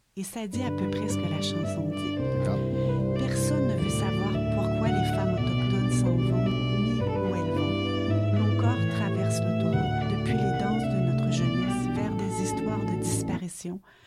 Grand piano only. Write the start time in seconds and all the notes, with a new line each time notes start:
0.53 G2
0.66 D3
0.82 G3
0.95 D4
1.10 G2
1.23 D3
1.38 G3
1.50 D4
1.63 G2
1.79 D3
1.92 G3
2.06 D4
2.19 C2
2.34 G2
2.46 G3
2.59 E4
2.72 C2
2.86 G2
2.98 G3
3.12 E4
3.25 C2
3.38 G2
3.53 G3
3.67 E4
3.79 D2
3.93 A2
4.07 F#3
4.19 D4
4.34 D2
4.47 A2
4.60 F#3
4.73 D4
4.86 D2
4.99 A2
5.12 F#3
5.25 D4
5.39 B1
5.53 B2
5.66 G3
5.80 D4
5.93 B1
6.06 B2
6.20 G3
6.33 D4
6.46 B1
6.60 B2
6.72 G3
6.85 D4
6.99 G2
7.14 G3
7.28 B3
7.41 E4
7.54 G2
7.67 G3
7.81 B3
7.93 E4
8.07 G#2
8.22 G#3
8.36 B3
8.50 E4
8.63 A2
8.77 E3
8.90 A3
9.04 G4
9.19 A2
9.32 E3
9.46 A3
9.59 G4
9.73 D2
9.87 A2
10.02 A3
10.16 F#4
10.29 C2
10.43 C3
10.58 A3
10.70 D4
10.85 C2
10.99 C3
11.11 A3
11.25 D4
11.39 B1
11.54 B2
11.68 G3
11.82 D4
11.97 A1
12.10 A2
12.26 F#3
12.39 D4
12.53 A1
12.68 A2
12.83 F#3
12.98 D4
13.12 A1
13.27 E2